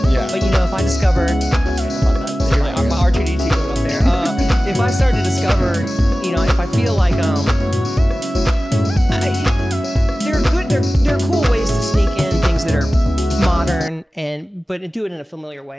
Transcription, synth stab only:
\new Staff \with { instrumentName = "Synth stab" } { \time 4/4 \key fis \dorian \tempo 4 = 121 <b cis' e' gis' cis''>16 r8 <b cis' e' gis' cis''>16 r8 <b cis' e' gis' cis''>16 r8 <b cis' e' gis' e''>16 <b cis' e' gis' e''>8. <b cis' e' gis' cis''>16 r8 | <b cis' e' gis' cis''>16 r8 <b cis' e' gis' cis''>16 r8 <b cis' e' gis' cis''>16 r8 <b cis' e' gis' e''>16 r16 <b cis' e' gis' e''>8 <b cis' e' gis' b'>16 <b cis' e' gis' e''>8 | <a cis' e' fis' cis''>16 r8 <a cis' e' fis' cis''>16 r8 <a cis' e' fis' cis''>16 r8 <a cis' e' fis' e''>16 <a cis' e' fis' e''>8. <a cis' e' fis' cis''>16 r8 | <a cis' e' fis' cis''>16 r8 <a cis' e' fis' cis''>16 r8 <a cis' e' fis' cis''>16 r8 <a cis' e' fis' e''>16 <a cis' e' fis' e''>8. <a cis' e' fis' cis''>16 r8 |
<a cis' e' fis' cis''>16 r8 <a cis' e' fis' cis''>16 r8 <a cis' e' fis' cis''>16 r8 <a cis' e' fis' e''>16 <a cis' e' fis' e''>8. <a cis' e' fis' cis''>16 r8 | <a cis' e' fis' cis''>16 r8 <a cis' e' fis' cis''>16 r8 <a cis' e' fis' cis''>16 r8 <a cis' e' fis' e''>16 r16 <a cis' e' fis' e''>8 <a cis' e' fis' b'>16 <a cis' e' fis' e''>8 | <b cis' e' gis' cis''>16 r8 <b cis' e' gis' cis''>16 r8 <b cis' e' gis' cis''>16 r8 <b cis' e' gis' e''>16 <b cis' e' gis' e''>8. <b cis' e' gis' cis''>16 r8 | }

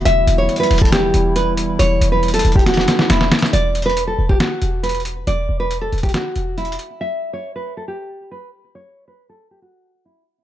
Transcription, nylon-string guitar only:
\new Staff \with { instrumentName = "Nylon-string guitar" } { \time 4/4 \key e \dorian \tempo 4 = 138 e''8. cis''8 b'8 a'16 g'4 b'8 r8 | cis''8. b'8 a'8 g'16 fis'4 e'8 r8 | d''8. b'8 a'8 g'16 fis'4 b'8 r8 | d''8. b'8 a'8 g'16 fis'4 e'8 r8 |
e''8. cis''8 b'8 a'16 g'4 b'8 r8 | cis''8. b'8 a'8 g'16 fis'4 e'8 r8 | }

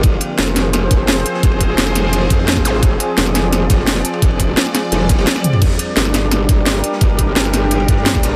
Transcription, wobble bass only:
\new Staff \with { instrumentName = "Wobble bass" } { \clef bass \time 4/4 \key f \dorian \tempo 4 = 172 f,,8 r8 f,,4. f,,4 r8 | f,,4 f,,4. f,4 aes,,8 | f,,8 r8 f,,4. f,,4 r8 | f,,4 r4 f,,4 r4 |
g,,8 r8 g,,4. g,,4 r8 | g,,4 g,,4. g,4 bes,,8 | }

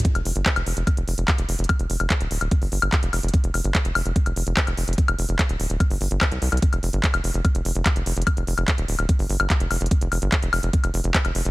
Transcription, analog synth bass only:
\new Staff \with { instrumentName = "Analog synth bass" } { \clef bass \time 4/4 \key c \phrygian \tempo 4 = 146 r16 f,,16 f,,16 g,,16 r16 f,,16 f,,16 f,,16 r16 f,,16 f,,16 f,,16 r16 f,,16 f,,16 f,,16 | r16 f,,16 f,,16 f,,16 r16 ees,,16 ees,,16 ees,,16 r16 g,,16 g,,16 g,,16 r16 f,,16 f,,16 f,,16 | r16 f,,16 f,,16 g,,16 r16 f,,16 f,,16 f,,16 r16 f,,16 f,,16 f,,16 r16 f,,16 f,,16 f,,16 | r16 f,,16 f,,16 f,,16 r16 ees,,16 ees,,16 ees,,16 r16 g,,16 g,,16 g,,16 r16 c,16 c,16 c,16 |
r16 f,,16 f,,16 g,,16 r16 f,,16 f,,16 f,,16 r16 f,,16 f,,16 f,,16 r16 f,,16 f,,16 f,,16 | r16 f,,16 f,,16 f,,16 r16 ees,,16 ees,,16 ees,,16 r16 g,,16 g,,16 g,,16 r16 f,,16 f,,16 f,,16 | r16 f,,16 f,,16 g,,16 r16 f,,16 f,,16 f,,16 r16 f,,16 f,,16 f,,16 r16 f,,16 f,,16 f,,16 | }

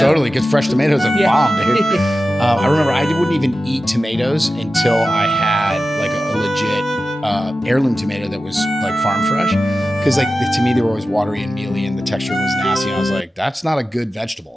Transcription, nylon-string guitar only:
\new Staff \with { instrumentName = "Nylon-string guitar" } { \clef bass \time 3/4 \key d \mixolydian \tempo 4 = 95 d8 a8 fis'8 a8 a'8 a8 | g,8 d8 g8 d8 b8 d8 | a,8 e8 cis'8 e8 e'8 e8 | d8 b8 d8 b8 d8 a8 |
d8 a8 fis'8 a8 a'8 a8 | g,8 d8 b8 d8 d'8 d8 | c8 g8 e'8 g8 g'8 g8 | }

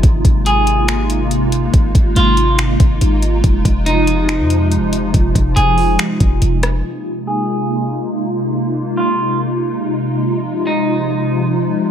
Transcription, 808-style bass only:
\new Staff \with { instrumentName = "808-style bass" } { \clef bass \time 4/4 \key aes \major \tempo 4 = 141 aes,,8 aes,,2.~ aes,,8 | aes,,8 aes,,8 aes,,4. aes,,8 aes,,4 | f,,8 f,,4.~ f,,16 f,8.~ f,32 f,,8.~ f,,32 | f,,8 f,,8 f,,4 r8 f,,8 f,,4 |
r1 | r1 | r1 | }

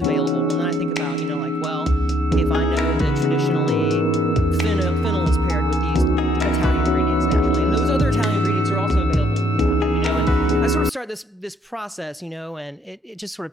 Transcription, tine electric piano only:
\new Staff \with { instrumentName = "Tine electric piano" } { \time 4/4 \key des \dorian \tempo 4 = 66 << { r1 | r4. bes''8 aes''16 aes''8 ges''16 fes''16 ees''16 des''8 | r1 | } \\ { <fes ces' des' ees' aes'>4. r4 <fes ces' des' ees' aes'>4 <fes ces' des' ees' aes'>8 | <fes ces' des' ees' bes'>4. r4 <fes ces' des' ees' ges'>4 <fes ces' des' ees' ges'>8 | <fes ces' des' ees' aes'>4. r4 <fes ces' des' ees' aes'>4 <fes ces' des' ees' aes'>8 | } >> }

